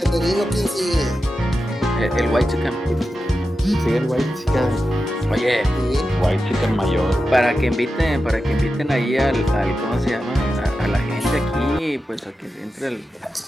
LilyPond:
<<
  \new Staff \with { instrumentName = "Horn section" } { \time 4/4 \key bes \minor \tempo 4 = 102 r8 <bes aes' des''>16 <f des' bes'>16 <bes aes' des''>16 r16 <ees' c'' ees''>8 <bes aes' des''>16 <f des' bes'>16 r16 <f des' bes'>16 <f d' aes'>8 r8 | r1 | r8 <aes ges' des''>16 <bes ges' bes'>16 <aes ges' des''>16 r16 <aes ges' ees''>8 <aes ges' des''>16 <bes ges' bes'>16 r16 <bes ges' bes'>16 <ees des' aes'>8 r8 | r1 |
r8 <bes aes' des''>16 <f des' bes'>16 <bes aes' des''>16 r16 <ees' c'' ees''>8 <bes aes' des''>16 <f des' bes'>16 r16 <f des' bes'>16 <f d' aes'>8 r8 | }
  \new Staff \with { instrumentName = "Tine electric piano" } { \time 4/4 \key bes \minor <des' f' aes' c''>4.~ <des' f' aes' c''>16 r4 r16 <d' f' aes' c''>8 <d' f' aes' c''>8 | <des' f' ges' a' bes'>4.~ <des' f' ges' a' bes'>16 r4. r16 <des' ees' ges' bes'>8~ | <des' ees' ges' bes'>4~ <des' ees' ges' bes'>16 r2 r16 <des' ees' ges' bes'>8 | <ees' f' aes' bes'>4.~ <ees' f' aes' bes'>16 r4. r16 <ees' f' aes' bes'>8 |
<des' f' aes' c''>4.~ <des' f' aes' c''>16 r4 r16 <d' f' aes' c''>8 <d' f' aes' c''>8 | }
  \new Staff \with { instrumentName = "Clean electric guitar" } { \time 4/4 \key bes \minor r16 <aes des' f' bes'>16 <aes des' f' c''>16 r8 <aes des' f' c''>16 <aes des' f' bes'>16 r8 <aes des' f' bes'>16 <aes des' f' bes'>16 r16 <aes d' f' c''>16 r8 <aes d' f' bes'>16 | r16 <ges des' ees' bes'>16 <ges des' ees' c''>16 r8 <ges des' ees' c''>16 <ges des' ees' bes'>16 r8 <ges des' ees' bes'>16 <ges des' ees' bes'>16 r16 <ges des' ees' c''>16 r8 <ges des' ees' aes'>16 | r16 <ges des' ees' aes'>16 <ges des' ees' bes'>16 r8 <ges des' ees' bes'>16 <ges des' ees' aes'>16 r8 <ges des' ees' aes'>16 <ges des' ees' aes'>16 r16 <ges des' ees' bes'>16 r8 <ges des' ees' aes'>16 | r16 <aes des' f' bes'>16 <aes des' f' c''>16 r8 <aes des' f' c''>16 <aes des' f' bes'>16 r8 <aes des' f' bes'>16 <aes des' f' bes'>16 r16 <aes des' f' c''>16 r8 <aes des' f' bes'>16 |
r16 <aes des' f' bes'>16 <aes des' f' c''>16 r8 <aes des' f' c''>16 <aes des' f' bes'>16 r8 <aes des' f' bes'>16 <aes des' f' bes'>16 r16 <aes d' f' c''>16 r8 <aes d' f' bes'>16 | }
  \new Staff \with { instrumentName = "Fingered electric bass" } { \clef bass \time 4/4 \key bes \minor bes,,8 r16 bes,,16 r8 c,8 r16 bes,,16 bes,8 bes,,8 d,8 | ees,8 r16 ees,16 r8 f,8 r16 ees,16 ees8 ees16 r16 aes,,16 g,,16 | aes,,8 r16 aes,,16 r8 bes,,8 r16 aes,,16 aes,8 aes,,8 c,8 | des,8 r16 des,16 r8 ees,8 r16 des,16 des8 des16 r16 des,16 a,,16 |
bes,,8 r16 bes,,16 r8 c,8 r16 bes,,16 bes,8 bes,,8 d,8 | }
  \new DrumStaff \with { instrumentName = "Drums" } \drummode { \time 4/4 <hh bd>8 hh16 <hh sn>16 sn16 hh16 <hh bd>16 hh16 <hh bd>8 <hh bd>16 <hh sn>16 sn16 hh16 hh16 hh16 | <hh bd>8 hh16 <hh sn>16 sn16 sn16 <hh bd>16 hh16 <hh bd>8 hh16 hh16 sn8 <hh bd>16 hh16 | hh8 hh16 hh16 sn8 <hh bd>16 hh16 <hh bd>16 hh16 <hh bd>16 <hh sn>16 sn8 hh16 <hh sn>16 | <hh bd>8 hh16 hh16 sn16 sn16 <hh bd>16 hh16 <hh bd>8 <hh bd>16 hh16 sn8 sn16 sn16 |
<hh bd>16 hh16 hh16 <hh sn>16 sn16 <hh sn>16 <hh bd>16 hh16 <hh bd>16 hh16 <hh bd>16 hh16 sn16 hh16 hh16 hh16 | }
>>